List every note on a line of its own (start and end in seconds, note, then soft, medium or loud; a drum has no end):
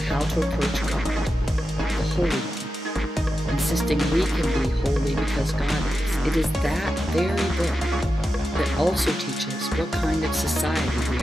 0.00 6.51 G#3 medium
0.00 0.34 A#3 medium
0.00 6.51 D#4 medium
0.00 0.34 A#4 loud
0.00 6.51 A#4 loud
0.10 0.30 G#1 loud
0.10 0.16 G#3 medium
0.10 0.16 D#4 medium
0.10 0.16 G#4 loud
0.10 cross-stick medium
0.21 snare medium
0.21 closed hi-hat medium
0.21 crash soft
0.32 0.51 A#1 loud
0.42 0.97 C#4 medium
0.42 0.97 C#5 loud
0.42 cross-stick medium
0.42 closed hi-hat medium
0.53 0.72 A#1 loud
0.63 cross-stick medium
0.63 snare loud
0.63 clap medium
0.63 closed hi-hat medium
0.63 crash medium
0.74 1.04 G#1 medium
0.84 closed hi-hat soft
0.88 closed hi-hat medium
0.91 closed hi-hat medium
1.05 1.25 G#1 loud
1.05 3.08 D#4 medium
1.05 3.08 D#5 loud
1.05 closed hi-hat medium
1.05 crash soft
1.16 1.22 G#3 medium
1.16 1.22 D#4 medium
1.16 1.22 G#4 loud
1.27 1.46 D#1 loud
1.27 kick loud
1.27 closed hi-hat medium
1.48 1.78 G#1 loud
1.48 kick loud
1.48 closed hi-hat medium
1.48 crash medium
1.58 cross-stick medium
1.69 closed hi-hat medium
1.79 1.99 G#1 loud
1.79 1.89 G#3 medium
1.79 1.89 D#4 medium
1.79 1.89 G#4 loud
1.79 cross-stick medium
1.90 snare medium
1.90 closed hi-hat medium
1.90 crash soft
2.01 2.20 G#1 medium
2.11 cross-stick medium
2.11 closed hi-hat medium
2.22 2.30 F#1 medium
2.32 snare loud
2.32 clap medium
2.32 closed hi-hat medium
2.32 crash medium
2.53 closed hi-hat medium
2.57 closed hi-hat medium
2.60 closed hi-hat medium
2.74 closed hi-hat medium
2.74 crash soft
2.85 2.91 G#3 medium
2.85 2.91 D#4 medium
2.85 2.91 G#4 medium
2.96 3.04 G#1 loud
2.96 cross-stick medium
2.96 closed hi-hat medium
3.17 3.47 G#1 medium
3.17 3.72 D#4 medium
3.17 3.72 D#5 loud
3.17 kick loud
3.17 closed hi-hat medium
3.17 crash medium
3.27 cross-stick medium
3.38 closed hi-hat medium
3.48 3.68 G#1 medium
3.48 3.54 G#3 medium
3.48 3.54 D#4 medium
3.48 3.54 G#4 loud
3.48 cross-stick medium
3.59 snare medium
3.59 closed hi-hat medium
3.59 crash soft
3.70 3.89 A#1 loud
3.80 4.35 A#3 medium
3.80 4.35 A#4 loud
3.80 cross-stick medium
3.80 closed hi-hat medium
3.91 4.10 A#1 loud
4.01 cross-stick medium
4.01 snare loud
4.01 clap medium
4.01 closed hi-hat medium
4.01 crash medium
4.12 4.42 G#1 medium
4.22 closed hi-hat soft
4.26 closed hi-hat medium
4.29 closed hi-hat medium
4.43 4.63 G#1 medium
4.43 6.46 A#3 medium
4.43 6.46 A#4 medium
4.43 closed hi-hat medium
4.43 crash soft
4.54 4.60 G#3 medium
4.54 4.60 D#4 medium
4.54 4.60 G#4 loud
4.65 4.84 D#1 loud
4.65 kick loud
4.65 closed hi-hat medium
4.86 5.16 G#1 loud
4.86 kick loud
4.86 closed hi-hat medium
4.86 crash medium
4.96 cross-stick medium
5.07 closed hi-hat medium
5.17 5.37 G#1 medium
5.17 5.27 G#3 medium
5.17 5.27 D#4 medium
5.17 5.27 G#4 loud
5.17 cross-stick medium
5.28 snare medium
5.28 closed hi-hat medium
5.28 crash soft
5.39 5.58 G#1 loud
5.49 cross-stick medium
5.49 closed hi-hat medium
5.60 5.68 F#1 loud
5.70 5.79 G#1 loud
5.70 snare loud
5.70 clap medium
5.70 closed hi-hat medium
5.70 crash medium
5.81 6.42 F#1 medium
5.91 closed hi-hat soft
5.95 closed hi-hat medium
5.98 closed hi-hat medium
6.12 closed hi-hat medium
6.12 crash soft
6.34 cross-stick medium
6.34 closed hi-hat medium
6.44 6.53 G#1 loud
6.44 closed hi-hat soft
6.55 6.85 C#2 loud
6.55 11.21 C#3 medium
6.55 11.21 G#3 medium
6.55 7.10 C#4 medium
6.55 11.21 F4 medium
6.55 7.10 C#5 loud
6.55 kick loud
6.55 closed hi-hat medium
6.55 crash medium
6.65 cross-stick medium
6.76 closed hi-hat soft
6.86 7.06 C#2 loud
6.86 6.92 C#4 medium
6.86 6.92 G#4 medium
6.86 6.92 C#5 loud
6.86 cross-stick medium
6.97 snare medium
6.97 closed hi-hat medium
6.97 crash soft
7.08 7.27 D#2 loud
7.18 7.73 F4 medium
7.18 7.73 F5 loud
7.18 cross-stick medium
7.18 closed hi-hat medium
7.29 7.48 D#2 medium
7.39 cross-stick medium
7.39 snare loud
7.39 clap medium
7.39 closed hi-hat medium
7.39 crash medium
7.50 7.80 C#2 loud
7.60 closed hi-hat soft
7.64 closed hi-hat medium
7.67 closed hi-hat medium
7.81 8.01 C#2 loud
7.81 9.84 F4 medium
7.81 9.84 F5 loud
7.81 closed hi-hat medium
7.81 crash soft
7.92 7.98 C#4 medium
7.92 7.98 G#4 medium
7.92 7.98 C#5 medium
8.03 8.22 G#1 loud
8.03 kick loud
8.03 closed hi-hat medium
8.24 8.54 C#2 loud
8.24 kick loud
8.24 closed hi-hat medium
8.24 crash medium
8.34 cross-stick medium
8.45 closed hi-hat medium
8.55 8.75 C#2 medium
8.55 8.65 C#4 medium
8.55 8.65 G#4 medium
8.55 8.65 C#5 loud
8.55 cross-stick medium
8.66 snare medium
8.66 closed hi-hat medium
8.66 crash soft
8.77 8.96 C#2 medium
8.87 cross-stick medium
8.87 closed hi-hat medium
8.98 9.07 B1 loud
9.08 snare loud
9.08 clap medium
9.08 closed hi-hat medium
9.08 crash medium
9.29 closed hi-hat medium
9.33 closed hi-hat medium
9.36 closed hi-hat medium
9.50 closed hi-hat medium
9.50 crash soft
9.61 9.67 C#4 medium
9.61 9.67 G#4 medium
9.61 9.67 C#5 medium
9.72 9.80 C#2 loud
9.72 cross-stick medium
9.72 closed hi-hat medium
9.93 10.23 C#2 loud
9.93 10.48 F4 medium
9.93 10.48 F5 loud
9.93 kick loud
9.93 closed hi-hat medium
9.93 crash medium
10.03 cross-stick medium
10.14 closed hi-hat medium
10.24 10.44 C#2 loud
10.24 10.30 C#4 medium
10.24 10.30 G#4 medium
10.24 10.30 C#5 loud
10.24 cross-stick medium
10.35 snare medium
10.35 closed hi-hat medium
10.35 crash soft
10.46 10.65 D#2 medium
10.56 11.11 D#4 medium
10.56 11.11 D#5 loud
10.56 cross-stick medium
10.56 closed hi-hat medium
10.67 10.86 D#2 loud
10.77 cross-stick medium
10.77 snare loud
10.77 clap medium
10.77 closed hi-hat medium
10.77 crash medium
10.88 11.18 C#2 medium
10.98 closed hi-hat medium
11.02 closed hi-hat medium
11.05 closed hi-hat medium